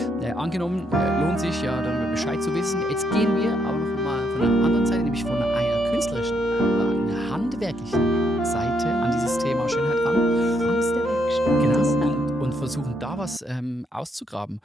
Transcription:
Already playing: grand piano D#2 D#3 B3 C#4 D#4 F#4
0.92 grand piano D#2 D#3 G3 A#3 D#4 G4, alto saxophone F4
1.35 alto saxophone D#4
2.23 alto saxophone G4
3.11 grand piano G3 A#3 D#4 A#4
3.97 alto saxophone G4
4.40 grand piano A#1 A#2 G3 A#3 D4 F4, alto saxophone A#4
5.25 alto saxophone D5
6.15 alto saxophone A#4
6.59 grand piano G3 A#3 D4 F4
7.93 grand piano D#2 F3 A#3 D#4 F4, alto saxophone G4
8.39 alto saxophone F4
9.27 alto saxophone C5
9.72 alto saxophone A#4
10.14 grand piano F3 A#3 D#4 F4
10.60 alto saxophone A#4
11.05 alto saxophone C5
11.46 grand piano D2 D3 F3 A#3 C4 D4

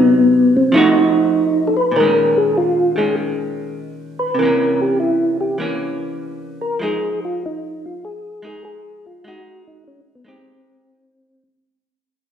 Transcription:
Already playing: hollow-body jazz guitar C3 F#3 D#4, tonewheel organ B3
0.57 tonewheel organ C4
0.72 hollow-body jazz guitar F3 A3 D#4, tonewheel organ D#4
0.77 hollow-body jazz guitar F#4
1.68 tonewheel organ A4
1.77 tonewheel organ B4
1.92 hollow-body jazz guitar A#2
1.96 hollow-body jazz guitar D#3, tonewheel organ A#4
2.00 hollow-body jazz guitar G#3 C#4
2.38 tonewheel organ G#4
2.58 tonewheel organ F4
2.96 hollow-body jazz guitar D#3 G#3 C#4, tonewheel organ G#4
4.19 tonewheel organ B4
4.35 hollow-body jazz guitar C3
4.39 hollow-body jazz guitar E3 A#3, tonewheel organ A#4
4.45 hollow-body jazz guitar C#4
4.81 tonewheel organ G4
5.00 tonewheel organ E4
5.41 tonewheel organ G4
5.58 hollow-body jazz guitar E3 A#3 C#4
6.62 tonewheel organ A#4
6.79 hollow-body jazz guitar F3 G#3 D#4
6.84 tonewheel organ G#4
7.25 tonewheel organ F4
7.46 tonewheel organ D#4
7.86 tonewheel organ F4
8.05 tonewheel organ G#4
8.42 hollow-body jazz guitar G#3 D#4
8.47 tonewheel organ G#4
8.65 tonewheel organ G#4
9.07 tonewheel organ F4
9.24 hollow-body jazz guitar G#3 D#4, tonewheel organ F#4
9.67 tonewheel organ D#4
9.88 tonewheel organ C#4
10.15 tonewheel organ B3
10.25 hollow-body jazz guitar G#3 D#4 G4, tonewheel organ C4

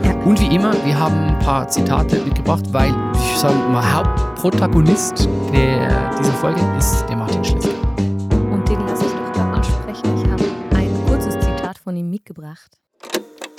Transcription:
Already playing: cello G2, trumpet section A#3 G4 C#5
0.03 upright piano C#3 E3 G3 A#3, kick, closed hi-hat, shaker
0.38 kick, closed hi-hat, shaker
0.59 upright piano C#3 E3 G3 A#3, shaker
0.72 snare, closed hi-hat, shaker
1.06 cello G2, closed hi-hat, shaker
1.29 kick
1.41 kick, closed hi-hat, shaker
1.75 cello F#2, upright piano C#3 E3 A#3 G4, closed hi-hat, shaker
1.97 kick, shaker
2.10 snare, closed hi-hat, shaker
2.31 kick
2.45 cello G2, closed hi-hat, shaker
2.67 shaker
2.78 cello G#2, upright piano A#2 B2 D#3 F#3, trumpet section G#3 F#4 B4, muted trumpet G#4, kick, closed hi-hat, shaker
3.14 muted trumpet F#4, kick, closed hi-hat, shaker
3.35 upright piano A#2 B2 D#3 F#3, shaker
3.48 snare, closed hi-hat, shaker
3.82 cello F#2, muted trumpet G#4, closed hi-hat, shaker
4.05 kick
4.17 kick, closed hi-hat, shaker
4.51 cello G#2, upright piano A#2 B2 D#3 F#3, closed hi-hat, shaker
4.73 kick
4.86 muted trumpet F#4, snare, closed hi-hat, shaker
5.20 cello G2, upright piano C#3 E3 G3 A#3, trumpet section E4 G4 A#4, kick, open hi-hat, shaker
5.43 shaker
5.55 upright piano C#3 E3 G3 A#3, muted trumpet A#4, kick, closed hi-hat, shaker
5.90 muted trumpet G4, kick, closed hi-hat, shaker
6.11 upright piano C#3 E3 G3 A#3, shaker
6.24 snare, closed hi-hat, shaker
6.58 cello G2, muted trumpet A#4, closed hi-hat, shaker
6.81 kick
6.93 kick, closed hi-hat, shaker
7.27 cello F#2, upright piano C#3 E3 A#3 G4, closed hi-hat, shaker
7.49 kick
7.62 snare, closed hi-hat, shaker
7.83 kick
7.97 cello G2, closed hi-hat, shaker
8.19 shaker
8.30 cello G#2, upright piano A#2 B2 D#3 F#3, trumpet section G#3 F#4 B4, kick, closed hi-hat, shaker
8.66 kick, closed hi-hat, shaker
8.86 upright piano A#2 B2 D#3 F#3, shaker
9.00 snare, closed hi-hat, shaker
9.34 cello F#2, closed hi-hat, shaker
9.57 kick
9.69 kick, closed hi-hat, shaker
10.03 cello G#2, upright piano A#2 B2 D#3 F#3, closed hi-hat, shaker
10.25 kick
10.38 snare, closed hi-hat, shaker
10.71 cello G2, upright piano C#3 E3 G3 A#3, trumpet section A#3 G4 C#5, kick, open hi-hat, shaker
10.95 shaker
11.06 upright piano C#3 E3 G3 A#3, kick, closed hi-hat, shaker
11.42 kick, closed hi-hat, shaker
11.63 upright piano C#3 E3 G3 A#3, shaker

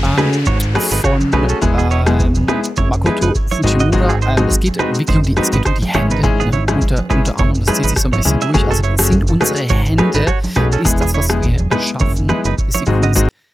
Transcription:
Already playing: analog synth bass F#1, downlifter
0.04 high conga, shaker
0.17 grand piano A3 C#4 F#4 G#4, clean electric guitar D#4 B4, cross-stick, low conga, shaker
0.33 shaker
0.46 analog synth bass G#1, clean electric guitar F#4 C#5, kick, low conga, shaker
0.62 shaker
0.75 grand piano A3 C#4 F#4 G#4, clean electric guitar D#4 B4, cross-stick, high conga, shaker
0.91 analog synth bass G#1, clean electric guitar D#4 B4, shaker
1.04 clean electric guitar F#4 C#5, kick, cross-stick, shaker
1.21 high conga, shaker
1.32 analog synth bass B1, grand piano A3 C#4 F#4 G#4, clean electric guitar D#4 B4, cross-stick, high conga, low conga, shaker
1.49 clean electric guitar C#4 A4, shaker
1.61 analog synth bass E1, grand piano G#3 B3 E4 G#4, kick, low conga, shaker
1.78 clean electric guitar B3 G#4, shaker
1.91 clean electric guitar E4 C#5, shaker
2.06 grand piano G#3 B3 E4 G#4, cross-stick, high conga, shaker
2.19 kick, shaker
2.35 high conga, shaker
2.48 grand piano G#3 B3 E4 G#4, clean electric guitar D#4 B4, cross-stick, low conga, shaker
2.64 shaker
2.76 analog synth bass F#1, clean electric guitar E4 C#5, kick, low conga, shaker
2.93 shaker
3.06 grand piano G#3 B3 E4 G#4, clean electric guitar D#4 B4, cross-stick, high conga, shaker
3.22 analog synth bass F#1, clean electric guitar D#4 B4, shaker
3.35 kick, shaker
3.51 clean electric guitar E4 C#5, high conga, shaker
3.63 analog synth bass G#1, grand piano G#3 C4 D#4 F#4, high conga, low conga, shaker
3.80 clean electric guitar F#4 D#5, shaker
3.92 grand piano G#3 C4 D#4 F#4, kick, low conga, shaker
4.09 clean electric guitar C4 G#4, shaker
4.22 clean electric guitar D#4 C5, shaker
4.37 grand piano G#3 C4 D#4 F#4, cross-stick, high conga, shaker
4.50 kick, shaker
4.66 high conga, shaker
4.79 grand piano G#3 C4 D#4 F#4, clean electric guitar D#4 B4, cross-stick, low conga, shaker
4.95 shaker
5.07 analog synth bass F#1, clean electric guitar D#4 C5, kick, low conga, shaker
5.24 shaker
5.36 grand piano G#3 C4 D#4 F#4, clean electric guitar D#4 B4, cross-stick, high conga, shaker
5.52 analog synth bass G#1, clean electric guitar D#4 B4, shaker
5.65 clean electric guitar D#4 C5, kick, cross-stick, shaker
5.82 high conga, shaker
5.94 analog synth bass G#1, grand piano G#3 C#4 E4 G#4, clean electric guitar E4 C#5, cross-stick, high conga, low conga, shaker
6.11 clean electric guitar D#4 B4, shaker
6.23 grand piano G#3 C#4 E4 G#4, kick, low conga, shaker
6.40 clean electric guitar B3 G#4, shaker
6.53 clean electric guitar E4 C#5, shaker
6.68 grand piano G#3 C#4 E4 G#4, cross-stick, high conga, shaker
6.81 kick, shaker
6.97 high conga, shaker
7.09 grand piano G#3 C#4 E4 G#4, clean electric guitar D#4 B4, kick, low conga, shaker
7.25 shaker
7.38 analog synth bass F#1, clean electric guitar E4 C#5, kick, low conga, shaker
7.55 shaker
7.67 grand piano G#3 C#4 E4 G#4, clean electric guitar D#4 B4, cross-stick, high conga, shaker
7.83 analog synth bass G#1, clean electric guitar D#4 B4, shaker
7.96 kick, cross-stick, shaker
8.12 analog synth bass G#1, clean electric guitar E4 C#5, high conga, shaker
8.24 analog synth bass C#2, grand piano G#3 C#4 E4 G#4, high conga, low conga, shaker
8.41 clean electric guitar G#4 E5, shaker
8.54 analog synth bass F#1, grand piano A3 C#4 F#4 G#4, kick, low conga, shaker
8.71 clean electric guitar C#4 A4, shaker
8.83 clean electric guitar E4 C#5, shaker
8.98 grand piano A3 C#4 F#4 G#4, cross-stick, high conga, shaker
9.12 kick, shaker
9.27 high conga, shaker
9.40 grand piano A3 C#4 F#4 G#4, clean electric guitar D#4 B4, cross-stick, low conga, shaker
9.56 shaker
9.69 analog synth bass G#1, clean electric guitar F#4 C#5, kick, low conga, shaker
9.86 shaker
9.98 grand piano A3 C#4 F#4 G#4, clean electric guitar D#4 B4, cross-stick, high conga, shaker
10.14 analog synth bass G#1, clean electric guitar D#4 B4, shaker
10.27 clean electric guitar F#4 C#5, kick, cross-stick, shaker
10.44 high conga, shaker
10.55 analog synth bass B1, grand piano A3 C#4 F#4 G#4, clean electric guitar D#4 B4, cross-stick, high conga, low conga, shaker
10.72 clean electric guitar C#4 A4, shaker
10.85 analog synth bass E1, grand piano G#3 B3 E4 G#4, kick, low conga, shaker
11.01 clean electric guitar B3 G#4, shaker
11.14 clean electric guitar E4 C#5, shaker
11.29 grand piano G#3 B3 E4 G#4, cross-stick, high conga, shaker
11.42 kick, shaker
11.58 high conga, shaker
11.71 grand piano G#3 B3 E4 G#4, clean electric guitar D#4 B4, cross-stick, low conga, shaker
11.87 shaker
11.99 analog synth bass F#1, clean electric guitar E4 C#5, kick, low conga, shaker
12.16 shaker
12.29 grand piano G#3 B3 E4 G#4, clean electric guitar D#4 B4, cross-stick, high conga, shaker
12.45 analog synth bass F#1, clean electric guitar D#4 B4, shaker
12.58 kick, shaker
12.74 clean electric guitar E4 C#5, high conga, shaker
12.86 analog synth bass G#1, grand piano G#3 C4 D#4 F#4, high conga, low conga, shaker
13.03 clean electric guitar F#4 D#5, shaker
13.15 grand piano G#3 C4 D#4 F#4, kick, low conga, shaker

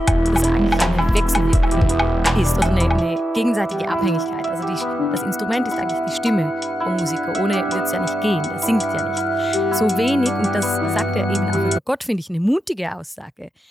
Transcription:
Already playing: santur B3 E4 G4 E5, synth drone E4
0.07 detuned saw bass E1, kick, closed hi-hat, low woodblock
0.26 closed hi-hat
0.36 low woodblock
0.44 santur E4, closed hi-hat
0.72 low woodblock
0.80 detuned saw bass E1, clap, closed hi-hat
0.98 santur E4, low woodblock
1.09 kick
1.17 closed hi-hat
1.35 closed hi-hat, low woodblock
1.53 santur E5, kick, closed hi-hat
1.63 low woodblock
1.71 santur G4, closed hi-hat
1.81 kick
1.89 detuned saw bass E1, santur B3, closed hi-hat
1.99 low woodblock
2.26 clap, closed hi-hat, low woodblock
2.44 detuned saw bass E1, santur D4
2.62 santur E5, closed hi-hat, low woodblock
2.80 santur E4, closed hi-hat
2.91 low woodblock
2.98 ambient pad G3 E4 B4 F#5, synth drone F#5, closed hi-hat
3.17 closed hi-hat
3.35 santur E4, closed hi-hat
3.71 soft synth lead G4, closed hi-hat
3.90 santur E4
4.00 soft synth lead E4
4.08 closed hi-hat
4.26 closed hi-hat
4.44 santur E5, closed hi-hat
4.62 santur G4, closed hi-hat
4.80 santur B3, closed hi-hat
4.99 soft synth lead D4
5.09 soft synth lead D4
5.17 closed hi-hat
5.53 closed hi-hat
5.71 santur E4, closed hi-hat
5.74 closed hi-hat
5.76 closed hi-hat
5.79 closed hi-hat
5.89 ambient pad D5, closed hi-hat
6.08 closed hi-hat
6.26 santur E4, closed hi-hat
6.62 closed hi-hat
6.80 santur E4
6.99 closed hi-hat
7.17 closed hi-hat
7.35 santur E5, closed hi-hat
7.53 santur G4, closed hi-hat
7.71 santur B3, closed hi-hat
8.07 closed hi-hat
8.44 closed hi-hat
8.62 santur E4, closed hi-hat
8.80 ambient pad B4, closed hi-hat
8.99 closed hi-hat
9.17 santur E4, closed hi-hat
9.53 soft synth lead G4, closed hi-hat
9.71 santur E4
9.89 closed hi-hat
10.08 closed hi-hat
10.26 santur D4, closed hi-hat
10.44 santur G4, closed hi-hat
10.62 santur B3, closed hi-hat
10.80 soft synth lead E4
10.99 closed hi-hat
11.35 closed hi-hat
11.53 santur E4, soft synth lead G4, closed hi-hat
11.71 closed hi-hat

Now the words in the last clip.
das eigentlich eine Wechselwirkung ist oder eine, eine gegenseitige Abhängigkeit. Also die, das Instrument ist eigentlich die Stimme vom Musiker. Ohne wird es ja nicht gehen, der singt ja nicht. So wenig, und das sagt er eben auch über Gott, finde ich eine mutige Aussage,